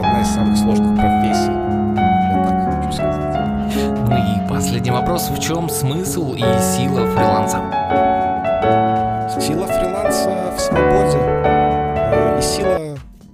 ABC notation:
X:1
M:3/4
L:1/16
Q:1/4=85
K:F#m
V:1 name="Grand piano"
g6 f2 ^e4 | f6 e2 ^e4 | ^e4 f6 z2 | [FAc]3 A [cfa]3 g [Acf]3 e |
[Acf]6 e2 d3 c | [DFB]3 A [Adf]3 e [FAd]3 c |]
V:2 name="Grand piano"
C,,2 G,,2 G,2 G,,2 ^E2 G,,2 | F,,2 [CF]2 D,,2 [DF]2 C,,2 [CG]2 | F,,2 C,2 A,2 C,2 A2 C,2 | F,,4 [A,CF]4 [A,CF]4 |
A,,4 [A,CF]4 [A,CF]4 | D,,4 [A,D]4 [A,D]4 |]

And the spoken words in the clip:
одна из самых сложных профессий. Я так хочу сказать. Ну и последний вопрос. В чем смысл и сила фриланса? Сила фриланса в свободе. Э, И сила